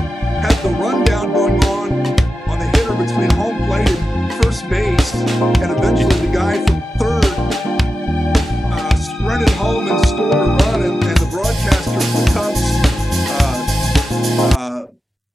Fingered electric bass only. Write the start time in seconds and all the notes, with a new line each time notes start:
0.22 A#1
0.37 D#2
0.65 A#1
1.07 A#1
1.49 A#1
1.90 C3
2.18 A#1
2.47 G#1
2.61 A#1
2.89 A#2
3.30 F2
3.59 A#1
4.02 G#1
4.15 F2
4.43 A#1
4.71 G#1
4.85 A#1
5.14 A#2
5.55 F2
5.83 A#1
6.26 G#1
6.39 F2
6.68 D#2
6.95 A#1
7.10 D#2
7.38 A#1
7.80 A#1
8.07 D#2
8.50 A#1
8.64 A#1
8.91 D#2
9.20 A#1
9.34 D#2
9.62 A#1
10.46 A#1
11.16 A#1
11.44 G#1
11.58 A#1
11.86 A#2
12.27 F2
12.56 A#1
12.98 G#1
13.12 F2
13.40 A#1
13.68 G#1
13.83 A#1
14.10 A#2
14.51 F2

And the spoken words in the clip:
had the rundown going on on the hitter between home plate and first base. And eventually the guy from third uh, sprinted home and scored a run. And, and the broadcaster for the Cubs, uh, uh,